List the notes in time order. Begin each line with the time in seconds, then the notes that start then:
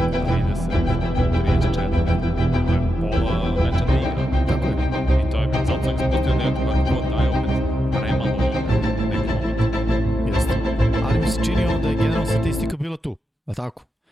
Already playing: E1 G3 B3 E4 G4 E5, impact
0.13 E2 E4 B4 G5
0.27 E1 E2 E3 E4 B4 G5
0.43 E2, taiko low
0.58 E3
0.71 E2 E3 E4 B4 G5, taiko
0.86 E1 E2 E4 B4 G5, taiko low
0.90 E4
1.01 E2 E3 B3 E4 B4 G5
1.16 E1 E2 E3 E4 B4 G5, taiko
1.32 E2 G3 E4 B4 G5
1.46 E1 E2 E3 E4 B4 G5, taiko
1.62 E2 E3 B3 E4 B4 G5
1.76 E1 E2 E3 B3 E4 B4 G5
1.92 E2 E3 E4 B4 G5, taiko
2.07 E1 E2 E4 B4 G5, taiko low
2.22 E2 E3 B3 E4 B4 G5
2.36 E1 E2 E3 E4 B4 G5
2.52 E2 E4 B4 G5, taiko rim
2.66 E1 E2 E3 E4 B4 G5
2.83 E2, taiko low
2.98 E3
3.12 E2 E3 E4 B4 G5, taiko
3.27 E1 E2 E4 B4 G5, taiko low
3.41 E2 E3 B3 E4 B4 G5
3.55 E1 E2 E3 B4 G5, taiko
3.60 E4
3.72 E2 G3 E4 B4 G5
3.87 C2 C3 G3 C4 D#4 C5 G5, taiko
4.02 C3 G3 D#4 C5 G5
4.17 C2 C3 G3 D#4 C5 G5
4.32 C2 C3 D#4 C5 G5, taiko
4.48 C2 C3 C4 D#4 C5 G5, taiko low
4.62 C3 G3 D#4 C5 G5
4.77 C2 C3 D#4 C5 G5
4.92 C2 C3 C4 D#4 C5 G5
5.07 C2 C3 D#4 C5 G5
5.23 C2, taiko low
5.38 C3
5.52 C2 C3 D#4 C5 G5, taiko
5.67 C2 C3 C4 D#4 C5 G5, taiko low
5.82 C3 G3 D#4 C5 G5
5.98 C2 C3 D#4 C5 G5, taiko
6.12 C2 C3 D#3 D#4 C5 G5
6.25 C2 C3 D#4 C5 G5, taiko
6.29 C3
6.40 G3 C5 G5
6.44 C3 D#4
6.55 C2 G3 G5
6.59 C3 D#4 C5
6.70 C2 C3 G5, taiko
6.74 D#4 C5
6.86 C2 C3 C4 D#4 C5 G5, taiko low
7.02 C3 G3 D#4 C5 G5
7.16 C2 C3 D#4 C5 G5
7.32 C2 C3 C4 D#4 C5 G5
7.47 C2 C3 D#4 C5 G5
7.64 C2, taiko low
7.79 C3
7.93 C2 C3 D#4 C5 G5, taiko
8.08 C2 C3 C4 D#4 C5 G5, taiko low
8.23 C3 G3 D#4 C5 G5
8.38 C2 C3 D#4 C5 G5, taiko
8.53 C2 C3 D#3 D#4 C5 G5
8.68 A1 A2 A3 C4 E4 C5 A5, taiko
8.83 A2 A3 E4 C5 A5
8.98 A1 A2 A3 E4 C5 A5
9.13 A2 A3 E4 C5 A5, taiko
9.27 A1 A2 E4 A4 C5 A5, taiko low
9.42 A2 A3 E4 C5 A5
9.57 A1 A2 A3 E4 C5 A5
9.73 A2 E4 A4 C5 A5
9.88 A1 A2 A3 E4 C5 A5
10.04 A2, taiko low
10.19 A3
10.33 A2 A3 E4 C5 A5, taiko
10.48 A1 A2 E4 A4 C5 A5, taiko low
10.64 A2 A3 E4 C5 A5
10.78 A1 A2 A3 E4 C5 A5, taiko
10.93 A2 C4 E4 C5 A5
11.08 A1 A2 A3 E4 C5 A5, taiko
11.21 A3 E4 C5 A5
11.26 A2
11.38 A1 A2 A3 E4 C5 A5
11.52 A2 A3 E4 C5 A5, taiko
11.68 A1 A2 E4 A4 C5 A5, taiko low
11.82 A2 A3 E4 C5 A5
11.97 A1 A2 A3 E4 C5 A5
12.12 A2 E4 A4 C5 A5
12.27 A1 A2 A3 E4 C5 A5
12.44 A2, taiko low
12.60 A3